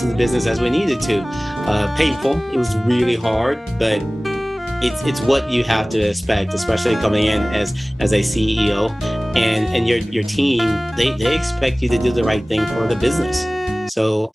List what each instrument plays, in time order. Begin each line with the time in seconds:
Already playing: tenor saxophone A#3
0.00 upright bass C2, grand piano C#3 F#3 B3 E4 G#4
0.11 upright bass A#1
0.15 tenor saxophone F#4
0.21 upright bass G1, grand piano D3 G3 C4 F4 A4, tenor saxophone G4
0.32 upright bass A#1, ride
0.53 kick, ride
0.58 tenor saxophone F4
0.65 upright bass F1, hi-hat pedal
0.87 tenor saxophone D#4, snare, ride
0.99 upright bass A1, grand piano D3 G3 C4 F4 A4, hi-hat pedal, ride
1.03 tenor saxophone F4
1.24 tenor saxophone D4
1.33 upright bass A#1, ride
1.54 grand piano D3 G3 C4 F4 A4, muted upright bass stroke, snare
1.66 upright bass C2, hi-hat pedal, ride
1.87 ride
1.99 upright bass D2, hi-hat pedal
2.11 snare
2.21 tenor saxophone G4, muted upright bass stroke, snare
2.32 upright bass D#2, kick, ride
2.56 tenor saxophone F4
2.66 upright bass G2, hi-hat pedal, ride
2.90 tenor saxophone D4
2.99 upright bass F2, tenor saxophone C4, hi-hat pedal, ride
3.12 snare
3.21 tenor saxophone A#3, snare, ride
3.33 upright bass D#2, ride
3.67 upright bass A#1, hi-hat pedal, ride
3.87 grand piano D#3 A4 A#4, muted upright bass stroke
3.91 grand piano D4 G4
4.00 upright bass A1, ride
4.25 tenor saxophone G4
4.33 upright bass G1, ride
4.58 tenor saxophone F4
4.67 upright bass A#1, hi-hat pedal, ride
4.88 tenor saxophone D#4, snare, ride
5.00 upright bass C2, grand piano D3 G3 C4 F4 A4, tenor saxophone D4, hi-hat pedal, ride
5.21 tenor saxophone D#4, snare, ride
5.34 upright bass C#2
5.45 upright bass B1
5.57 upright bass G#1
5.67 upright bass D#2, grand piano F3 A#3 D#4 G#4 C#5, snare
5.80 floor tom
5.91 snare
6.00 upright bass F2, snare, hi-hat pedal
6.22 kick, crash
6.34 upright bass F#2
6.48 tenor saxophone D#4
6.56 tenor saxophone F4, snare
6.67 upright bass F2, hi-hat pedal, ride
6.89 grand piano F3 A#3 D#4 G#4 C#5, snare, ride
6.93 tenor saxophone C#4
7.00 upright bass D#2, hi-hat pedal, ride
7.05 tenor saxophone D#4
7.22 kick, ride
7.27 tenor saxophone F4
7.34 upright bass C#2, grand piano F#3 C4 F4 A#4 D#5
7.67 upright bass C2, hi-hat pedal, ride
8.00 upright bass B1, grand piano D#3 G#3 C#4 F#4 C5, ride
8.33 upright bass A#1, ride
8.57 tenor saxophone F4
8.66 upright bass G#1, hi-hat pedal, ride
8.88 tenor saxophone C#4, ride
8.99 upright bass A#1, grand piano F3 A#3 D#4 C#5, tenor saxophone D#4, hi-hat pedal, ride
9.04 grand piano G#4
9.21 ride
9.32 upright bass F#2, tenor saxophone F4, ride
9.53 tenor saxophone F#4, muted upright bass stroke, snare
9.66 upright bass F2, hi-hat pedal, ride
9.89 snare
9.99 upright bass G#2, hi-hat pedal, ride
10.22 snare, ride
10.34 upright bass F#2, ride
10.55 muted upright bass stroke
10.59 tenor saxophone F4
10.66 upright bass D#2, hi-hat pedal, ride
10.88 tenor saxophone C#4, ride
10.99 upright bass C2, hi-hat pedal, ride
11.06 tenor saxophone D#4
11.22 tenor saxophone F4, snare, ride
11.34 upright bass A#1
11.67 upright bass C2, hi-hat pedal, ride
11.88 grand piano F#3 C4 F4 A#4 D#5, ride
12.00 upright bass C#2, ride
12.21 grand piano D#3 G#3 C#4 F#4 C5, snare
12.33 upright bass D#2, ride
12.58 tenor saxophone F4
12.67 upright bass C2, grand piano F3 A#3 D#4 G#4 C#5, hi-hat pedal, ride
12.89 tenor saxophone C#4, snare
13.00 upright bass C#2, grand piano D#3 G#3 C#4 F#4 C5, tenor saxophone F4, hi-hat pedal, ride
13.21 tenor saxophone F#4, ride
13.33 upright bass D#2, ride
13.67 upright bass G#2, hi-hat pedal, ride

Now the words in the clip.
to the business as we needed to. Uh, painful. It was really hard, but it's it's what you have to expect, especially coming in as as a CEO and and your your team. They they expect you to do the right thing for the business. So